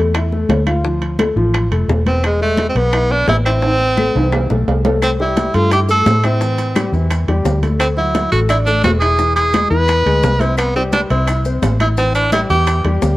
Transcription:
Already playing: E2 A3 A4
0.14 E4 E5, high bongo, high conga, high timbale, claves
0.32 A3 A4, high bongo, high conga
0.49 D2, high bongo, low bongo, high conga, high timbale, low timbale
0.67 F4 F5, high conga, high timbale, claves
0.84 F3 F4, high bongo
1.02 high bongo, high conga, high timbale
1.19 A3 A4, high bongo, high conga, high timbale, low timbale, claves
1.36 A1 F3 F4, high bongo
1.54 high bongo, high conga, high timbale, claves
1.71 F1 A3 A4, high bongo, high conga, high timbale
1.88 E1, high bongo, low bongo, high conga, low timbale
2.06 B3 C4 B4, high conga, high timbale
2.23 G#3, high bongo, high conga, high timbale, claves
2.40 G#3 A3 G#4, high bongo, high conga
2.57 high bongo, high conga, high timbale, low timbale
2.69 C4
2.75 B1 B3 B4, high bongo, high conga, high timbale
2.93 E4 E5, high bongo, high conga, high timbale, claves
3.10 B3 D4 B4, high bongo, high conga
3.27 A1 E4, high bongo, low bongo, high conga, high timbale, low timbale
3.45 C4 E4 E5, high timbale, claves
3.62 E3 E4, high bongo, high conga, high timbale
3.80 high bongo, high conga
3.97 A3 A4, high bongo, high conga, claves
4.15 C2 E3 E4, high bongo, high timbale
4.32 high bongo, high conga, low timbale, claves
4.50 B1 A3 A4, high bongo, high conga, low timbale
4.68 C2, high conga, low timbale
4.85 A3 A4, low bongo, high conga, low timbale
5.02 C4, high bongo, high conga, high timbale, claves, maracas
5.20 G3 E4 G4, high bongo, high conga
5.37 high bongo, high conga, high timbale, low timbale, maracas
5.54 G2 A3 F4 A4, high bongo, high conga, high timbale, maracas
5.71 E4 G4 E5, high bongo, high conga, high timbale, claves, maracas
5.89 A3 A4, high bongo, high conga, maracas
6.06 A2, high bongo, low bongo, high conga, high timbale, low timbale, maracas
6.24 C4 E4 E5, high conga, high timbale, claves, maracas
6.41 E3 E4, high bongo, high conga, maracas
6.58 high bongo, high conga, high timbale, maracas
6.76 G3 G4, high bongo, high conga, high timbale, low timbale, claves, maracas
6.92 E2 E3 E4, high bongo, maracas
7.10 high bongo, high conga, high timbale, claves, maracas
7.28 E2 G3 G4, high bongo, high conga, high timbale
7.45 D2, high bongo, low bongo, high conga, low timbale, maracas
7.62 A3 A4, high conga, high timbale, maracas
7.80 C4, high bongo, high conga, high timbale, claves, maracas
7.97 F#3 E4 F#4, high bongo, high conga
8.15 high bongo, high conga, high timbale, low timbale, maracas
8.32 A1 A3 F#4 A4, high bongo, high conga, high timbale, maracas
8.49 D4 E4 D5, high bongo, high conga, high timbale, claves, maracas
8.66 A3 D4 A4, high bongo, high conga, maracas
8.84 E1 F#4, high bongo, low bongo, high conga, high timbale, low timbale, maracas
9.00 E4 G#4 E5, high timbale, claves, maracas
9.19 E3 E4, high bongo, high conga, maracas
9.36 G#4, high bongo, high conga, high timbale, maracas
9.53 G#3 G#4, high bongo, high conga, high timbale, low timbale, claves, maracas
9.70 E2 E3 E4 B4, high bongo, maracas
9.88 high bongo, high conga, high timbale, claves, maracas
10.06 D2 G#3 G#4, high bongo, high conga, high timbale
10.23 C2, high bongo, low bongo, high conga, low timbale, maracas
10.40 C4 E4 C5, high conga, high timbale, maracas
10.58 B3, high bongo, high conga, high timbale, claves, maracas
10.76 G3 C4 G4, high bongo, high conga
10.93 D4, high bongo, high conga, high timbale, low timbale, maracas
11.10 C2 C4 E4 C5, high bongo, high conga, high timbale, maracas
11.27 E4 E5, high bongo, high conga, high timbale, claves, maracas
11.45 C4 C5, high bongo, high conga, maracas
11.62 A1, high bongo, low bongo, high conga, high timbale, low timbale, maracas
11.80 E4 E5, high conga, high timbale, claves, maracas
11.97 E3 C4 E4, high bongo, high conga, maracas
12.15 D4, high bongo, high conga, high timbale, maracas
12.32 G3 E4 G4, high bongo, high conga, high timbale, low timbale, claves, maracas
12.49 E2 E3 E4 G4, high bongo, maracas
12.67 high bongo, high conga, high timbale, claves, maracas
12.84 E2 G3 G4, high bongo, high conga, high timbale
13.02 D2, high bongo, low bongo, high conga, low timbale, maracas

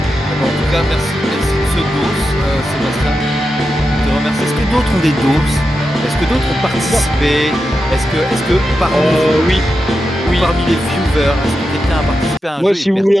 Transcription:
0.04 G1 G2 D3 G3 B3, kick, crash
0.08 D4
0.25 G1 G2 D3 G3 B3 D4
0.44 G1 G2 D3 G3 B3 D4 D5, snare, open hi-hat
0.61 G1 G2 D3 A#4, kick
0.65 G3 B3 D4
0.74 G4
0.83 G1 G2 D3 G3 B3 D4 D5, kick, open hi-hat
0.99 A#4
1.04 G2 D3 G3 B3 D4
1.14 G4
1.21 G2 D3 G3 B3, snare, open hi-hat
1.25 D4 G4
1.43 G1 G2 D3 G3 B3 D4, kick
1.63 G1 G2 D3 G3 B3 D4, kick, open hi-hat
1.82 G1 G2 D3 G3 B3 D4
2.02 G1 G2 D3 G3 B3 D4, snare, open hi-hat
2.22 G1 G2 D3 G3 B3 D4, kick
2.41 G1 G2 D3 G3 B3 D4, kick, open hi-hat
2.61 G1 G2 D3 G3 B3 D4 G4 E5
2.80 C2 G2 D3 G3 B3 D4, snare, open hi-hat
2.85 B4 G5
3.00 D2 D3 F#3 A3 D4 F#5, kick
3.18 D2 D3 F#3 A3 D4, crash
3.39 D2 D3 F#3 A3 D4
3.58 D2 D3 F#3 A3 D4, snare, open hi-hat
3.79 D2 D3 F#3 A3 D4, kick
3.99 D2 D3 F#3 A3 D4, kick, open hi-hat
4.19 D3 F#3 A3 D4
4.39 D3 F#3 A3 D4, snare, open hi-hat
4.57 D2 D3 F#3 A3 D4, kick
4.78 D2 D3 F#3 A3 D4, kick, open hi-hat
4.98 D2 D3 F#3 A3 D4
5.17 D2 D3 F#3 A3 D4, snare, open hi-hat
5.37 D2 D3 F#3 A3 D4, kick
5.57 D2 D3 F#3 A3 D4, kick, open hi-hat
5.75 D2 D3 F#3 D4 C5
5.79 A3 D4 E5
5.95 D2 D3 A3, snare, open hi-hat
5.99 F#3 A3 D4 A4 F5
6.15 B1 D3 F#3 A3 D4, kick
6.19 G5
6.34 C2 C3 G3 C4 E4, kick, crash
6.54 C2 C3 G3 C4 E4
6.74 C2 C3 G3 C4 E4, snare, open hi-hat
6.94 C2 C3 G3 C4 E4, kick
7.13 C2 C3 G3 C4 E4, kick, open hi-hat
7.34 C3 G3 C4 E4
7.52 C3 G3 C4 E4 D6, snare, open hi-hat
7.72 C2 C3 G3 C4 E4, kick
7.82 A#5
7.91 C2 C3 G3 C4 E4 G5, kick, open hi-hat
8.09 C2 C3 G3 C4 E4 D5
8.23 G5
8.30 C2 C3 G3 C4 E4, snare, open hi-hat
8.36 C5
8.48 C2 C3 G3 C4 E4 A#4, kick
8.61 C5
8.69 C2 C3 G3 C4 E4, kick, snare
8.90 C2 C3 G3 C4 E4, snare
9.09 C2 C3 G3 C4 E4, snare
9.29 E2 C3 G3 C4 E4, snare
9.47 F1 F2 C3 F3 A3 C4 A4, kick, crash
9.51 F4
9.68 kick
9.86 F1 G4, snare, open hi-hat
10.09 G4
10.27 F1 F2 C3 F3 F4, kick, open hi-hat
10.46 F2 C3 F3 F4, kick
10.66 F1 F2 C3 F3 F4, snare, open hi-hat
10.88 D4
11.04 F1 F2 C3 F3 A3 C4 F4, kick, open hi-hat
11.25 F1, kick
11.44 F1, snare, open hi-hat
11.65 F1
11.83 F1 F2 C3 F3, kick, open hi-hat
12.02 F1 F2 C3 F3, kick
12.22 D2 F2 C3 F3, snare, open hi-hat

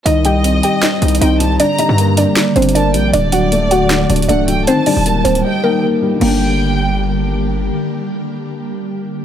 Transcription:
0.06 C2 D#3 G3 C4 D#4 G4 D#5, closed hi-hat
0.25 G3 G4 G5, closed hi-hat
0.44 C4, closed hi-hat
0.63 G4 G5, closed hi-hat
0.83 D#5, snare, clap, closed hi-hat
1.02 C2 D#4, closed hi-hat
1.08 closed hi-hat
1.15 closed hi-hat
1.21 C2 C4 D#4 D#5 G5, closed hi-hat
1.40 G3 A5, closed hi-hat
1.60 D3 A#3 D4 D5 A#5, closed hi-hat
1.79 G3 D#4 D#5, closed hi-hat
1.89 G2
1.98 A#3, closed hi-hat
2.17 D4 D5, closed hi-hat
2.37 D5, snare, clap, closed hi-hat
2.56 G1 C4 D4 C5, closed hi-hat
2.62 closed hi-hat
2.69 closed hi-hat
2.75 A#3 D4 D5 A5, closed hi-hat
2.94 A#1 G3 G5, closed hi-hat
3.13 D1 D3 F#3 A3 D4 F#4 D5, closed hi-hat
3.32 F#3 F#4 F#5, closed hi-hat
3.52 A3, closed hi-hat
3.71 F#4 F#5, closed hi-hat
3.90 D5, snare, clap, closed hi-hat
4.10 D1 D4, closed hi-hat
4.16 closed hi-hat
4.22 closed hi-hat
4.29 C1 A3 D4 D5 F#5, closed hi-hat
4.48 F#3 G5, closed hi-hat
4.67 D#3 G3 A#3 C4 G4 C5 A5, closed hi-hat
4.86 G3 D4 D5, open hi-hat
4.97 D#1
5.06 A#3, closed hi-hat
5.25 D1 C4 C5, closed hi-hat
5.35 closed hi-hat
5.44 D#5 G5
5.64 A#3 D#4 A#4
5.83 A#3
6.02 G3
6.15 D3
6.19 G1 D3 G3 A#3 G4 G5, crash
6.27 D4

